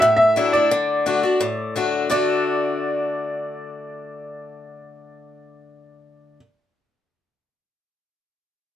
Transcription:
0.00 A2 E5
0.17 E5
0.36 F#3 A3 D4 E4
0.53 D4 E4 D5
0.71 D3
1.06 D3 A3 D4 F#4
1.23 D4 F#4
1.41 A2
1.76 D3 A3 D4 F#4
2.10 D3 A3 D4 F#4 D5

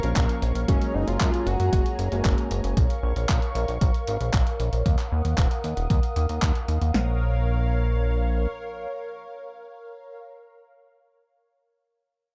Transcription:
Already playing: A#4 C#5 F5 C#6
0.03 A#1 F3 A#3 C#4 F4, closed hi-hat
0.16 A#1, kick, clap, closed hi-hat
0.29 closed hi-hat
0.42 A#1, closed hi-hat
0.55 A#1, closed hi-hat
0.68 F#1 F#3 G#3 A#3 C#4 G#4 C#5 G#5 A#5, kick, closed hi-hat
0.82 closed hi-hat
0.94 F#1 D#4
1.07 F#1 F4, closed hi-hat
1.20 F#2, kick, clap, closed hi-hat
1.34 closed hi-hat
1.47 F#1 F#4, closed hi-hat
1.60 F#2, closed hi-hat
1.73 F#1, kick, closed hi-hat
1.86 closed hi-hat
1.99 F#1, closed hi-hat
2.12 F#1 G#3 A#3 C#4 F#4, closed hi-hat
2.25 F#1, kick, clap, closed hi-hat
2.38 closed hi-hat
2.51 F#1, closed hi-hat
2.64 F#1, closed hi-hat
2.77 A#1 A#4 F5 C#6, kick, closed hi-hat
2.90 closed hi-hat
3.03 A#1
3.16 A#1, closed hi-hat
3.29 A#1, kick, clap, closed hi-hat
3.42 closed hi-hat
3.55 A#1, closed hi-hat
3.68 A#1, closed hi-hat
3.81 A#1, kick, closed hi-hat
3.94 closed hi-hat
4.07 G#1, closed hi-hat
4.21 A#1, closed hi-hat
4.33 A#1, kick, clap, closed hi-hat
4.47 closed hi-hat
4.60 A#1, closed hi-hat
4.73 A#1, closed hi-hat
4.86 D#2 A#4 F#5 D#6, kick, closed hi-hat
4.99 clap, closed hi-hat
5.12 D#2
5.25 D#2, closed hi-hat
5.38 D#1, kick, clap, closed hi-hat
5.51 closed hi-hat
5.64 D#2, closed hi-hat
5.77 D#1, closed hi-hat
5.90 D#2, kick, closed hi-hat
6.03 closed hi-hat
6.16 D#2, closed hi-hat
6.29 D#2, closed hi-hat
6.42 D#2, kick, clap, closed hi-hat
6.55 closed hi-hat
6.68 D#2, closed hi-hat
6.81 D#2, closed hi-hat
6.94 A#1 A#4 C#5 F5, snare

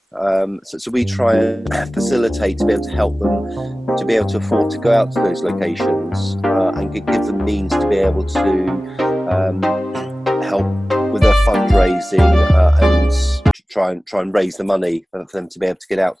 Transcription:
1.01 G2
1.33 G3 A#3 D4 F4
1.65 D2
1.97 G3 A#3 D4 F4
2.29 D2
2.60 G#3 C4 D4 F4
2.93 D2
3.24 G#3 C4 D4 F4
3.57 C3
3.88 A#3 C4 D#4 G4
4.21 G2
4.52 A#3 C4 D#4 G4
4.84 C3
5.16 A#3 C4 D#4 G4
5.48 G2
5.80 A#3 C4 D#4 G4
6.12 G2
6.44 A#3 D4 F4 G4
6.76 D2
7.07 A#3 D4 F4 G4
7.40 D2
7.71 C4 D4 F4 G#4
8.04 D2
8.35 C4 D4 F4 G#4
8.67 C3
8.99 C4 D#4 G4 A#4
9.31 G2
9.63 C4 D#4 G4 C5
9.95 C3
10.26 C4 D#4 G4 A#4
10.59 G2
10.90 C4 D#4 G4 C5
11.22 G1 D5
11.54 G3 A#3 D4 F4 G4
11.70 G1 F5
12.18 D2 G3 A#3 D4 F4 G4 F5
12.34 D5
12.50 D2
12.82 G#3 C4 D4 F4 G#4 D5
12.98 C2
13.46 D2 G#3 C4 D4 F4 G#4

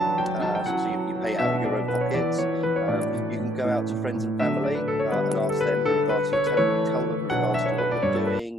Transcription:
Already playing: F#3 D4 A5
0.18 F#3 G5
0.42 F#3 A5
0.55 G5
0.66 F#3 C#4 E4 F#5
0.90 F#3
1.15 F#3
1.38 B2 B3 D4 E5
1.64 B2 D5
1.88 B2 B4
2.01 C#5
2.14 E3 B3 E4 D5
2.38 E3 C#5
2.63 E3 B4
2.76 C#5
2.88 A2 D4 F#4 D5
3.14 A2
3.39 A2
3.65 A2 C#4 E4
3.90 A2
4.15 A2
4.39 D3 F#3 A3 D4 E5
4.64 D5
4.75 B4
4.88 A4
4.99 C#5
5.12 D3 G3 B3 D4 B4
5.49 A4
5.61 B4
5.85 D3 A4
6.09 B4
6.33 C#5
6.47 B4
6.57 E3 A3 E4 C#5
7.30 B2 F#3 B3 D4 F#5
7.54 E5
7.66 C#5
7.78 B4
7.91 D5
8.02 G2 G3 D4 C#5
8.14 A4
8.27 B4

